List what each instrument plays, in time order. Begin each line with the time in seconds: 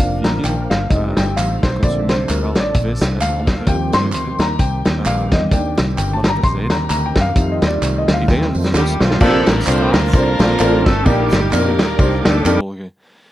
Already playing: grand piano F3 A#3 F5, tonewheel organ D4 A#4
0.00 fingered electric bass F1, tonewheel organ F3 A#3, grand piano D4
0.24 fingered electric bass A1, grand piano A#5, snare, closed hi-hat, tambourine
0.44 fingered electric bass A#1, grand piano G5, clap, closed hi-hat, tambourine
0.70 fingered electric bass G1, grand piano F5, snare, closed hi-hat, tambourine
0.90 fingered electric bass F1, grand piano G3 A3 D#4 D#5, tonewheel organ C4 D#4 A4, kick, closed hi-hat, tambourine
1.17 fingered electric bass G1, grand piano G5, snare, closed hi-hat, tambourine
1.36 fingered electric bass A1, grand piano F5, clap, closed hi-hat, tambourine
1.63 fingered electric bass B1, grand piano C5, kick, snare, closed hi-hat, tambourine
1.82 fingered electric bass A#1, grand piano D3 A3 C4 D5, tonewheel organ F3 D4, kick, closed hi-hat, tambourine
2.09 fingered electric bass C2, grand piano C5, snare, closed hi-hat, tambourine
2.29 fingered electric bass D2, grand piano A#4, clap, closed hi-hat, tambourine
2.55 fingered electric bass A1, grand piano C#5, snare, closed hi-hat, tambourine
2.60 grand piano D5
2.74 fingered electric bass A#1, kick, closed hi-hat, tambourine
3.01 fingered electric bass C2, snare, closed hi-hat, tambourine
3.21 fingered electric bass D2, grand piano F5, clap, closed hi-hat, tambourine
3.47 kick, snare, closed hi-hat, tambourine
3.66 fingered electric bass D#2, tonewheel organ D#3 C4 G4, grand piano F3 G3 C4 G5, kick, closed hi-hat, tambourine
3.92 fingered electric bass G2, grand piano C6, snare, closed hi-hat, tambourine
4.12 fingered electric bass D2, clap, closed hi-hat, tambourine
4.39 fingered electric bass D#2, grand piano A#5, snare, closed hi-hat, tambourine
4.59 fingered electric bass C2, grand piano G5, kick, closed hi-hat, tambourine
4.85 fingered electric bass D#2, snare, closed hi-hat, tambourine
5.05 fingered electric bass A#1, grand piano F5, clap, closed hi-hat, tambourine
5.31 fingered electric bass E2, grand piano D#5, kick, snare, closed hi-hat, tambourine
5.51 fingered electric bass D#2, tonewheel organ D#3, grand piano D#3 A#3 D4 G5, kick, closed hi-hat, tambourine
5.77 fingered electric bass C2, snare, closed hi-hat, tambourine
5.98 fingered electric bass G1, grand piano G5, clap, closed hi-hat, tambourine
6.13 grand piano A5
6.24 snare, closed hi-hat, tambourine
6.28 grand piano A#5
6.43 fingered electric bass A#1, grand piano C6, kick, closed hi-hat, tambourine
6.69 fingered electric bass D#2, grand piano A#5, snare, closed hi-hat, tambourine
6.90 fingered electric bass D2, grand piano A#5, clap, closed hi-hat, tambourine
7.06 grand piano G5
7.15 fingered electric bass F#2, kick, snare, closed hi-hat, tambourine
7.21 grand piano F5
7.35 fingered electric bass F2, tonewheel organ D#3 A3 F4, grand piano G3 A3 D#4, kick, closed hi-hat, tambourine
7.52 grand piano D#5
7.62 fingered electric bass D#2, snare, closed hi-hat, tambourine
7.67 grand piano D5
7.82 fingered electric bass C2, clap, closed hi-hat, tambourine
7.98 grand piano D#5
8.08 fingered electric bass D2, snare, closed hi-hat, tambourine
8.14 grand piano F5
8.28 fingered electric bass D#2, grand piano G5, kick, snare, tambourine
8.41 snare
8.55 fingered electric bass F2, tambourine
8.64 snare
8.74 fingered electric bass D#2, horn section G3 G4, snare, clap, tambourine
9.00 fingered electric bass B1, horn section F3 F4, snare, tambourine
9.11 snare
9.20 fingered electric bass A#1, grand piano A#2 C4 D4 F4 A4 A#4, horn section A3 C4 D4 A4, tonewheel organ A#4 D5 A5 C6, kick, crash, tambourine
9.46 fingered electric bass A1, horn section A#3 A#4, snare, ride, tambourine
9.67 fingered electric bass C2, horn section C4 C5, grand piano C4 D4 F4 A4 A#4, clap, ride, tambourine
9.93 fingered electric bass D2, horn section A#3 D4 F4 A#4, snare, ride, tambourine
10.13 fingered electric bass C2, grand piano C4 D4 F4 A4 C5, kick, ride, tambourine
10.39 fingered electric bass A#1, grand piano C4 D4 F4 A4 C5, snare, ride, tambourine
10.59 fingered electric bass A1, grand piano C4 D4 F4 A4 A#4, clap, ride, tambourine
10.84 fingered electric bass G1, horn section A3 A4, kick, snare, ride, tambourine
11.04 fingered electric bass A#1, grand piano A#2 A#3 D4 D#4 G4 A#4, horn section G3 D4 D#4 G4, tonewheel organ D5 G5 D6, kick, ride, tambourine
11.32 fingered electric bass G1, snare, ride, tambourine
11.51 fingered electric bass F2, horn section A#3 D4 G4 A#4, grand piano A#3 D4 D#4 G4 A#4, clap, ride, tambourine
11.79 fingered electric bass D#2, snare, ride, tambourine
11.99 fingered electric bass C2, grand piano A#3 D4 D#4 G4 C5, kick, ride, tambourine
12.25 fingered electric bass D2, horn section A3 A4, grand piano A#3 D4 D#4 G4 A#4, snare, ride, tambourine
12.44 fingered electric bass F2, horn section G3 G4, grand piano A#3 D4 D#4 G4 A4, clap, ride, tambourine